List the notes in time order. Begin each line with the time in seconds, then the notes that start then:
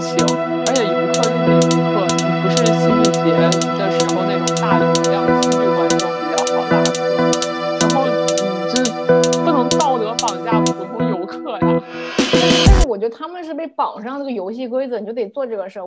Already playing: E3 B3 E4 B4 E5 F#5 E6
0.19 E3 B3 E4 B4, closed hi-hat
0.28 closed hi-hat
0.66 closed hi-hat
0.76 closed hi-hat
1.14 closed hi-hat
1.23 closed hi-hat
1.47 E3 B3 E4 B4
1.62 closed hi-hat
1.71 closed hi-hat
2.09 E3 B3 E4 B4, closed hi-hat
2.18 closed hi-hat
2.57 closed hi-hat
2.66 closed hi-hat
2.90 E3 B3 E4 B4
3.05 closed hi-hat
3.14 closed hi-hat
3.38 E3 B3 E4 B4
3.52 closed hi-hat
3.61 closed hi-hat
4.00 E3 B3 E4 B4, closed hi-hat
4.09 closed hi-hat
4.47 closed hi-hat
4.57 closed hi-hat
4.71 E3 B3 E4 B4
4.80 E3 B3 E4 B4
4.95 closed hi-hat
5.04 D5, closed hi-hat
5.28 E3 B3 E4 B4
5.43 closed hi-hat
5.52 closed hi-hat
5.90 E3 B3 E4 B4, closed hi-hat
5.99 closed hi-hat
6.38 closed hi-hat
6.47 closed hi-hat
6.71 E3 B3 E4 B4
6.85 closed hi-hat
6.95 closed hi-hat
7.18 E3 B3 E4 B4
7.33 closed hi-hat
7.42 closed hi-hat
7.81 E3 B3 E4 B4, closed hi-hat
7.90 closed hi-hat
8.28 closed hi-hat
8.38 closed hi-hat
8.76 closed hi-hat
8.85 closed hi-hat
9.09 E3 B3 E4 B4
9.24 closed hi-hat
9.33 closed hi-hat
9.71 E3 B3 E4 B4, closed hi-hat
9.80 closed hi-hat
10.19 closed hi-hat
10.28 closed hi-hat
10.52 E3 B3 E4 B4
10.66 closed hi-hat
10.99 E3 B3 E4 B4
11.62 E3 B3 E4 B4
11.71 reverse cymbal
12.19 snare
12.33 E3 B3 E4 B4, snare
12.42 E3 B3 E4 B4
12.50 snare
12.66 E1 E3 B3 B4 E5, kick, closed hi-hat, crash, impact, shaker
12.81 E1, closed hi-hat, shaker